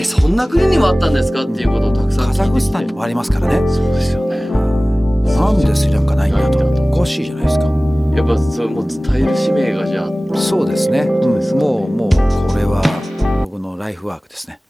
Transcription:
0.00 0.40 F3 medium
0.00 0.41 A3 medium
0.00 0.42 C4 medium
0.00 0.43 E4 medium
0.00 0.57 G#4 medium
0.00 0.47 A4 medium
0.00 shaker soft
0.18 kick medium
0.18 shaker soft
0.39 shaker medium
0.55 1.24 F1 loud
0.55 1.49 F3 medium
0.55 1.50 A3 medium
0.55 1.51 C4 medium
0.55 0.90 A4 medium
0.60 1.51 D4 medium
0.60 1.52 G4 loud
0.94 1.25 C5 medium
1.61 2.69 G1 medium
1.61 2.25 F3 medium
1.61 2.26 A3 medium
1.61 2.26 C4 medium
1.66 2.27 D4 medium
1.66 2.28 G4 medium
1.66 1.83 D5 medium
2.35 3.29 F3 medium
2.35 2.44 G#3 soft
2.35 3.31 C4 medium
2.40 3.33 A3 medium
2.40 3.31 D4 medium
2.40 3.32 G4 medium
3.30 3.46 G1 medium
3.42 4.14 F1 loud
3.42 4.37 F3 loud
3.42 4.38 A3 loud
3.42 4.38 C4 medium
3.47 4.39 D4 medium
3.47 4.40 G4 loud
3.47 3.78 A4 loud
3.83 4.35 C5 medium
4.49 5.13 F3 medium
4.49 5.14 A3 medium
4.49 5.15 C4 medium
4.54 5.58 A1 medium
4.54 5.16 D4 medium
4.54 5.17 A4 loud
5.23 5.61 F3 medium
5.23 5.61 A3 medium
5.23 5.62 C4 medium
5.28 5.63 D4 medium
5.28 5.64 A4 medium
5.28 6.31 D5 medium
5.59 6.24 C#3 medium
5.59 6.23 E3 medium
5.59 6.23 B3 medium
5.63 6.31 C#2 loud
5.63 6.25 D#4 medium
5.63 6.26 G#4 medium
6.32 7.03 C2 loud
6.32 7.26 D#3 medium
6.32 7.27 A#3 medium
6.32 7.28 C4 medium
6.37 7.29 D4 medium
6.37 7.30 G4 loud
6.37 6.68 C5 medium
6.73 7.04 D5 medium
7.40 8.47 D2 medium
7.40 8.04 A#3 medium
7.40 8.05 C4 medium
7.40 8.04 D#4 medium
7.45 8.06 D4 medium
7.45 8.07 G4 medium
7.45 7.62 D#5 medium
8.13 9.08 A#3 medium
8.13 9.09 C4 medium
8.13 9.07 D#4 medium
8.18 9.10 D4 medium
8.18 9.11 G4 medium
9.08 9.22 G1 medium
9.20 10.15 E3 loud
9.20 10.16 G3 medium
9.20 10.17 A3 medium
9.25 10.18 C4 medium
9.25 10.18 G4 loud
9.25 9.57 C5 loud
9.62 10.14 D5 medium
10.29 10.93 E3 medium
10.29 10.94 G3 medium
10.29 10.95 A3 medium
10.35 10.95 C4 medium
10.35 10.96 A4 loud
10.70 11.02 C5 medium
11.03 11.97 E3 medium
11.03 11.98 G3 medium
11.03 11.99 A3 medium
11.03 11.58 C5 medium
11.08 11.99 C4 medium
11.08 12.00 G4 medium
12.11 12.81 F1 loud
12.11 13.06 F3 loud
12.11 13.06 A3 loud
12.11 13.07 C4 medium
12.11 kick loud
12.11 closed hi-hat medium
12.11 shaker medium
12.17 13.08 D4 loud
12.17 13.09 G4 loud
12.30 shaker soft
12.49 shaker soft
12.83 snare loud
12.83 closed hi-hat medium
12.83 shaker medium
13.03 shaker soft
13.18 13.45 G1 medium
13.18 13.45 F3 medium
13.18 13.45 A3 medium
13.18 13.45 C4 medium
13.18 shaker soft
13.23 13.45 D4 medium
13.23 13.45 G4 loud

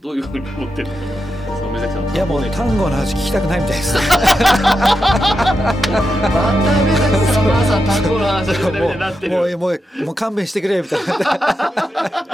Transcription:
0.23 5.05 G1 medium
0.23 5.06 G1 soft
0.23 0.54 G2 soft
0.23 5.06 G2 soft
0.23 5.05 A#3 soft
0.23 5.05 D4 soft
0.23 5.06 A#4 soft
0.23 5.05 D5 soft
0.23 5.06 D5 medium
0.23 5.05 G5 medium
0.23 taiko soft
0.55 0.83 G2 soft
0.84 1.13 G2 soft
1.14 1.44 G2 soft
1.45 1.74 G2 soft
1.45 3.25 A#4 soft
1.45 3.25 A#5 soft
1.76 2.36 G2 soft
2.05 4.48 G3 soft
2.37 2.66 G2 soft
2.67 2.97 G2 medium
2.67 taiko medium
2.98 3.27 G2 soft
3.12 taiko medium
3.28 3.57 G2 soft
3.58 3.88 G2 soft
3.58 taiko medium
3.88 4.18 G2 medium
3.88 taiko medium
4.19 4.79 G2 soft
4.33 taiko medium
4.50 5.12 G3 medium
4.80 5.09 G2 medium
5.07 10.01 G1 medium
5.07 9.81 G1 medium
5.07 9.81 G2 medium
5.07 5.38 G2 medium
5.07 9.71 A3 medium
5.07 9.80 C4 medium
5.07 9.70 D#4 medium
5.07 9.81 A4 medium
5.07 10.05 C5 medium
5.07 10.05 D#5 medium
5.07 9.81 D#5 medium
5.07 10.05 A5 medium
5.07 9.71 C6 medium
5.07 taiko medium
5.11 9.08 D6 medium
5.39 5.68 G2 medium
5.53 taiko medium
5.69 5.98 G2 medium
5.98 6.27 G2 medium
5.98 7.80 D#5 soft
5.98 7.81 D6 medium
5.98 taiko medium
6.28 6.58 G2 medium
6.28 9.71 D#6 medium
6.28 taiko medium
6.59 7.20 G2 soft
6.75 taiko medium
6.90 9.40 G3 soft
7.21 7.51 G2 soft
7.52 7.83 G2 medium
7.52 taiko medium
7.84 8.15 G2 soft
8.00 taiko medium
8.16 8.46 G2 soft
8.47 8.77 G2 soft
8.47 taiko medium
8.78 9.08 G2 soft
8.78 taiko medium
8.94 taiko mid soft
9.09 9.72 G2 soft
9.09 taiko mid soft
9.26 taiko medium
9.41 10.07 G3 soft
9.73 10.07 G2 soft
9.89 taiko mid soft

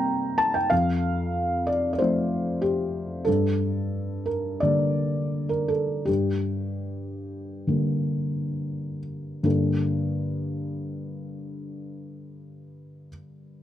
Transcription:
0.00 0.67 C3 medium
0.00 0.67 G3 soft
0.00 0.67 A#3 soft
0.00 0.67 C4 soft
0.00 0.74 D#5 medium
0.00 0.54 G5 medium
0.00 0.39 A#5 medium
0.38 0.54 A5 medium
0.54 0.71 G5 medium
0.70 3.23 F2 medium
0.70 1.67 F5 medium
1.67 1.91 D5 medium
1.93 1.99 D5 soft
1.98 3.23 F3 soft
1.98 3.24 A3 soft
1.98 3.24 C4 soft
1.98 2.62 C5 medium
2.62 3.26 G4 medium
3.25 6.04 G2 soft
3.25 4.26 A4 medium
4.26 4.61 A#4 medium
4.60 6.04 D3 soft
4.60 6.04 G3 soft
4.60 6.04 A#3 soft
4.60 5.50 D5 medium
5.49 5.69 A#4 soft
5.68 6.07 A4 medium
6.05 9.40 G2 soft
6.05 8.99 G4 medium
7.67 9.39 D3 soft
7.67 9.40 G3 soft
7.67 9.40 A#3 soft
9.43 13.08 G2 soft
9.43 13.08 D3 soft
9.43 13.08 A#3 soft
9.43 13.08 D4 soft
9.43 13.08 G4 soft
9.43 13.09 A4 soft

